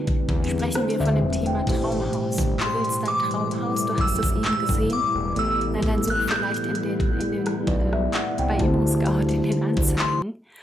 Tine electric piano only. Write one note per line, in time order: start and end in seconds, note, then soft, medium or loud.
0.00 0.70 D3 medium
0.00 0.71 A3 medium
0.00 0.71 E4 medium
0.00 0.72 G4 medium
0.00 0.26 B4 medium
0.76 0.99 C5 medium
1.00 1.44 E5 medium
1.47 1.90 G5 medium
1.66 5.32 A2 medium
1.66 5.33 B2 medium
1.66 5.32 A3 medium
1.66 5.33 G4 medium
1.66 5.34 C5 medium
5.35 8.55 A2 medium
5.35 8.55 A3 medium
5.35 8.56 B3 medium
5.35 8.56 G4 medium
5.39 8.57 A4 medium
7.68 7.91 D5 medium
7.93 8.12 E5 medium
8.14 8.37 F#5 medium
8.39 8.59 G5 medium
8.58 10.22 D3 medium
8.58 10.22 A3 medium
8.58 10.22 E4 medium
8.58 10.22 G4 medium
8.58 9.03 A5 medium
8.62 10.22 C5 medium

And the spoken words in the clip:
Sprechen wir von dem Thema Traumhaus. Du willst dein Traumhaus, du hast es eben gesehen, na dann such vielleicht in den, in den, ähm, bei ImmoScout in den Anzeigen